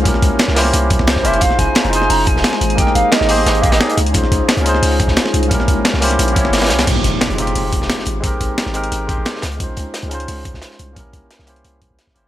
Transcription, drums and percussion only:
0.05 kick loud
0.05 closed hi-hat medium
0.14 snare soft
0.22 kick medium
0.22 closed hi-hat medium
0.39 snare loud
0.39 closed hi-hat medium
0.48 snare soft
0.56 snare loud
0.56 closed hi-hat medium
0.56 open hi-hat medium
0.65 snare soft
0.73 closed hi-hat medium
0.90 kick loud
0.90 closed hi-hat medium
0.99 snare soft
1.07 snare loud
1.07 closed hi-hat medium
1.16 kick medium
1.16 snare soft
1.25 closed hi-hat medium
1.34 closed hi-hat soft
1.41 kick loud
1.41 closed hi-hat medium
1.51 snare soft
1.59 kick medium
1.59 closed hi-hat medium
1.75 snare loud
1.75 closed hi-hat medium
1.84 closed hi-hat soft
1.93 closed hi-hat medium
2.02 snare soft
2.10 closed hi-hat medium
2.10 open hi-hat medium
2.27 kick loud
2.27 closed hi-hat medium
2.37 snare soft
2.44 snare loud
2.44 closed hi-hat medium
2.52 snare medium
2.61 closed hi-hat medium
2.70 closed hi-hat soft
2.78 kick loud
2.78 closed hi-hat medium
2.87 snare soft
2.95 closed hi-hat medium
3.12 snare loud
3.12 closed hi-hat medium
3.21 snare medium
3.29 closed hi-hat medium
3.29 open hi-hat medium
3.38 snare soft
3.47 snare loud
3.47 closed hi-hat loud
3.47 closed hi-hat medium
3.55 closed hi-hat soft
3.63 kick loud
3.63 closed hi-hat medium
3.72 snare loud
3.72 snare soft
3.72 closed hi-hat medium
3.81 snare loud
3.81 closed hi-hat medium
3.81 closed hi-hat soft
3.90 closed hi-hat medium
3.97 closed hi-hat medium
4.06 closed hi-hat soft
4.14 kick loud
4.14 closed hi-hat medium
4.23 snare soft
4.32 kick medium
4.32 closed hi-hat medium
4.49 snare loud
4.49 closed hi-hat medium
4.57 closed hi-hat soft
4.66 closed hi-hat medium
4.75 snare soft
4.83 closed hi-hat loud
4.83 open hi-hat medium
5.00 kick loud
5.00 closed hi-hat medium
5.08 snare soft
5.17 snare loud
5.17 closed hi-hat medium
5.26 snare soft
5.26 snare medium
5.34 closed hi-hat medium
5.43 closed hi-hat soft
5.51 kick loud
5.51 closed hi-hat medium
5.60 snare soft
5.68 kick medium
5.68 closed hi-hat medium
5.85 snare loud
5.85 closed hi-hat medium
5.94 snare medium
6.02 closed hi-hat medium
6.02 open hi-hat medium
6.11 snare soft
6.11 closed hi-hat soft
6.19 closed hi-hat loud
6.28 closed hi-hat soft
6.36 kick loud
6.36 closed hi-hat medium
6.45 snare medium
6.53 snare medium
6.53 closed hi-hat medium
6.53 closed hi-hat loud
6.58 snare medium
6.58 closed hi-hat medium
6.61 snare medium
6.61 closed hi-hat medium
6.66 snare medium
6.66 closed hi-hat medium
6.70 snare loud
6.70 closed hi-hat medium
6.79 snare loud
6.79 snare medium
6.79 closed hi-hat medium
6.79 closed hi-hat soft
6.87 kick loud
6.87 closed hi-hat medium
6.87 crash medium
7.04 closed hi-hat medium
7.21 snare loud
7.21 closed hi-hat medium
7.30 closed hi-hat soft
7.38 closed hi-hat medium
7.47 closed hi-hat soft
7.55 closed hi-hat medium
7.55 open hi-hat medium
7.73 kick loud
7.73 closed hi-hat medium
7.82 snare soft
7.90 snare loud
7.90 closed hi-hat medium
7.99 snare soft
8.06 closed hi-hat medium
8.24 kick loud
8.24 closed hi-hat medium
8.41 kick medium
8.41 closed hi-hat medium
8.58 snare loud
8.58 closed hi-hat medium
8.66 snare soft
8.74 closed hi-hat medium
8.84 closed hi-hat soft
8.92 closed hi-hat medium
9.09 kick loud
9.09 closed hi-hat medium
9.25 snare loud
9.25 closed hi-hat medium
9.35 snare soft
9.42 snare loud
9.42 closed hi-hat medium
9.52 closed hi-hat soft
9.60 kick loud
9.60 closed hi-hat medium
9.77 closed hi-hat medium
9.94 snare loud
9.94 closed hi-hat medium
10.02 closed hi-hat soft
10.11 closed hi-hat medium
10.20 closed hi-hat soft
10.28 closed hi-hat medium
10.28 open hi-hat medium
10.45 kick loud
10.45 closed hi-hat medium
10.54 snare soft
10.62 snare loud
10.62 closed hi-hat medium
10.71 snare soft
10.79 closed hi-hat medium
10.96 kick loud
10.96 closed hi-hat medium
11.13 kick medium
11.13 closed hi-hat medium
11.31 snare loud
11.31 closed hi-hat medium
11.39 snare soft
11.47 closed hi-hat medium
11.56 closed hi-hat soft
11.65 closed hi-hat medium
11.82 kick loud
11.82 closed hi-hat medium
11.99 snare medium
11.99 closed hi-hat medium
12.07 kick medium
12.07 snare soft
12.16 closed hi-hat medium

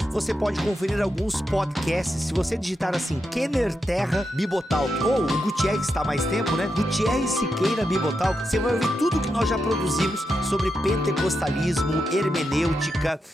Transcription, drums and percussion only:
0.00 kick loud
0.00 closed hi-hat medium
0.30 closed hi-hat medium
0.46 closed hi-hat soft
0.58 snare loud
0.58 clap medium
0.58 closed hi-hat medium
0.88 kick medium
0.88 closed hi-hat medium
1.04 closed hi-hat soft
1.18 kick loud
1.18 closed hi-hat medium
1.47 kick medium
1.47 closed hi-hat medium
1.63 closed hi-hat soft
1.76 snare medium
1.76 clap medium
1.76 closed hi-hat medium
2.06 closed hi-hat medium
2.21 closed hi-hat medium
2.35 kick loud
2.35 closed hi-hat medium
2.51 closed hi-hat soft
2.65 closed hi-hat medium
2.81 closed hi-hat soft
2.94 snare loud
2.94 clap medium
2.94 closed hi-hat medium
3.24 closed hi-hat medium
3.40 closed hi-hat soft
3.53 kick loud
3.53 closed hi-hat medium
3.83 kick medium
3.83 closed hi-hat medium
3.99 closed hi-hat soft
4.12 kick loud
4.12 snare medium
4.71 kick loud
4.71 closed hi-hat loud
4.71 crash loud
4.87 closed hi-hat soft
5.00 closed hi-hat medium
5.16 closed hi-hat medium
5.29 snare loud
5.29 clap loud
5.29 closed hi-hat medium
5.29 tambourine loud
5.46 closed hi-hat soft
5.59 kick medium
5.59 closed hi-hat medium
5.75 closed hi-hat medium
5.89 kick loud
5.89 closed hi-hat medium
6.04 closed hi-hat soft
6.18 kick medium
6.18 closed hi-hat medium
6.34 closed hi-hat medium
6.47 snare loud
6.47 clap medium
6.47 closed hi-hat medium
6.47 tambourine loud
6.76 closed hi-hat medium
6.92 closed hi-hat medium
7.06 kick loud
7.06 closed hi-hat loud
7.22 closed hi-hat soft
7.36 closed hi-hat medium
7.52 closed hi-hat medium
7.64 snare loud
7.64 clap medium
7.64 closed hi-hat medium
7.64 tambourine loud
7.81 closed hi-hat soft
7.95 closed hi-hat medium
8.10 closed hi-hat medium
8.24 kick loud
8.24 closed hi-hat medium
8.40 closed hi-hat soft
8.53 kick loud
8.53 closed hi-hat medium
8.69 closed hi-hat medium
8.82 snare loud
8.82 clap medium
8.82 closed hi-hat medium
8.82 tambourine loud
9.11 kick loud
9.11 closed hi-hat medium
9.27 closed hi-hat medium
9.41 kick loud
9.41 closed hi-hat loud
9.57 closed hi-hat soft
9.71 closed hi-hat medium
9.87 closed hi-hat medium
9.99 snare loud
9.99 clap medium
9.99 closed hi-hat medium
9.99 tambourine loud
10.16 closed hi-hat soft
10.30 kick medium
10.30 closed hi-hat medium
10.46 closed hi-hat soft
10.59 kick loud
10.59 closed hi-hat medium
10.75 closed hi-hat soft
10.88 kick loud
10.88 closed hi-hat medium
11.04 closed hi-hat medium
11.17 snare loud
11.17 clap medium
11.17 closed hi-hat loud
11.17 tambourine loud
11.47 closed hi-hat medium
11.63 closed hi-hat medium
11.77 kick loud
11.77 closed hi-hat loud
11.93 closed hi-hat soft
12.06 closed hi-hat medium
12.22 closed hi-hat medium
12.35 snare loud
12.35 clap medium
12.35 closed hi-hat medium
12.35 tambourine loud
12.52 closed hi-hat soft
12.65 kick medium
12.65 closed hi-hat medium
12.81 closed hi-hat medium
12.95 kick loud
12.95 closed hi-hat medium

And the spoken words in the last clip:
Você pode conferir alguns podcasts. Se você digitar assim, Kenner Terra Bibotalk, ou o Gutierrez está mais tempo, né? Gutierrez Siqueira Bibotalk, você vai ouvir tudo que nós já produzimos sobre pentecostalismo, hermenêutica,